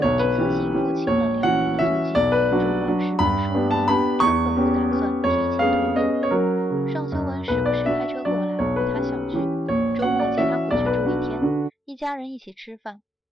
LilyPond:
\new Staff \with { instrumentName = "Grand piano" } { \time 3/4 \key b \minor \tempo 4 = 170 << { cis''8 b'2 r8 | cis''4 fis''4 e''4 | d''8 b'2 r8 | b''4. a''8 b''4 |
cis'''2. | cis''4 eis''4 dis''8. cis''16 | ais'2~ ais'8 r8 | b'8 d''8 e''4 d''4 |
cis''8 b'2 r8 | cis''4 fis''8 d''8 e''4 | d''8 b'2 r8 | } \\ { b,,4 <e cis' g'>4 <e cis' g'>4 | ais,,4 <e cis' fis'>4 <e cis' fis'>4 | b,,4 <fis d' fis'>4 <fis d' fis'>4 | g,4 <b d' g'>4 <b d' g'>4 |
e,4 <b cis' g'>4 <b cis' g'>4 | eis,4 <b cis' gis'>4 <b cis' gis'>4 | <fis cis' fis'>4 cis4 fis,4 | b,,4 <d' fis'>4 <fis d' fis'>4 |
b,,4 <cis' g'>4 <e cis' g'>4 | ais,,4 <cis' fis'>4 <e cis' fis'>4 | b,,4 <d' fis'>4 <d d' fis'>4 | } >> }